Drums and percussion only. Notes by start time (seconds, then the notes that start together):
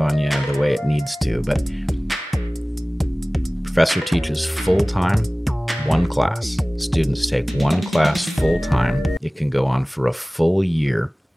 0.10 closed hi-hat
0.31 clap, closed hi-hat
0.44 cross-stick
0.54 cross-stick, closed hi-hat
0.77 closed hi-hat
0.99 closed hi-hat
1.06 closed hi-hat
1.14 closed hi-hat
1.21 kick, closed hi-hat
1.44 closed hi-hat
1.51 closed hi-hat
1.56 kick, closed hi-hat
1.66 closed hi-hat
1.89 kick, closed hi-hat
2.10 clap, closed hi-hat
2.33 kick, closed hi-hat
2.56 closed hi-hat
2.77 closed hi-hat
3.00 kick, closed hi-hat
3.22 closed hi-hat
3.35 kick
3.45 closed hi-hat
3.68 closed hi-hat
3.90 clap, closed hi-hat
4.02 cross-stick
4.12 kick, closed hi-hat
4.35 closed hi-hat
4.57 clap, closed hi-hat
4.79 kick, closed hi-hat
5.02 closed hi-hat
5.09 closed hi-hat
5.14 kick, closed hi-hat
5.24 closed hi-hat
5.47 kick, closed hi-hat
5.69 clap, closed hi-hat
5.91 kick, closed hi-hat
6.14 closed hi-hat
6.36 closed hi-hat
6.59 kick, closed hi-hat
6.81 closed hi-hat
6.93 kick
7.04 closed hi-hat
7.26 closed hi-hat
7.48 snare, closed hi-hat
7.60 snare
7.70 snare, closed hi-hat
7.82 snare
7.93 snare, closed hi-hat
8.05 snare
8.15 snare, closed hi-hat
8.23 closed hi-hat
8.27 snare, closed hi-hat
8.38 kick
8.72 kick
9.05 kick